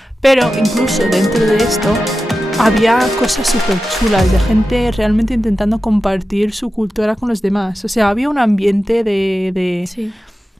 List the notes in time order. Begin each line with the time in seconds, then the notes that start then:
0.41 G#1 D#3 G#3 C4 D#4 G#4 C5 D#5, snare, closed hi-hat, riser
0.53 D#5, closed hi-hat
0.65 open hi-hat
0.76 G#2 D#3 G#3 C4 D#4 G#4 C5 D#5, closed hi-hat
0.89 snare, closed hi-hat
1.00 A#4, closed hi-hat
1.12 G#1 D#3 G#3 C4 D#4 F4 C5 D#5, open hi-hat
1.24 closed hi-hat
1.36 F3 G#4, snare, closed hi-hat
1.47 D#3 G#3 C4 F4 G#4, closed hi-hat
1.60 F1 G#3 D#4 F4 C5 F5, open hi-hat
1.71 closed hi-hat
1.83 snare, closed hi-hat
1.95 F2 D#3 G#3 C4 D#4 F4 C5 D#5, closed hi-hat
2.07 open hi-hat
2.19 closed hi-hat
2.30 C2 C3 D#3 A#3 C4 D#4 G4 C5 D#5, kick, snare, closed hi-hat
2.42 G4, closed hi-hat
2.54 snare, open hi-hat
2.65 C2 D#3 A#3 C4 D#4 G4 A#4 C5 D#5, closed hi-hat
2.78 A#4, kick, snare, closed hi-hat
2.90 G4, closed hi-hat
3.01 C2 F3 A#3 D#4 G4 C5 D#5, snare, open hi-hat
3.13 closed hi-hat
3.25 F3 G3 D#4, kick, snare, closed hi-hat
3.36 F3 A#3 D#4 G4, snare, closed hi-hat
3.48 A#3 D#4 F4 G4 F5, snare, open hi-hat
3.60 snare, closed hi-hat
3.72 kick, snare, closed hi-hat
3.83 D#2 F3 A#3 D#4 F4 G4 D#5, snare, closed hi-hat
3.96 snare, open hi-hat
4.08 snare, closed hi-hat
4.18 F1 F3 G#3 C4 D#4 F4 G#4 C5 D#5, kick, snare, open hi-hat, impact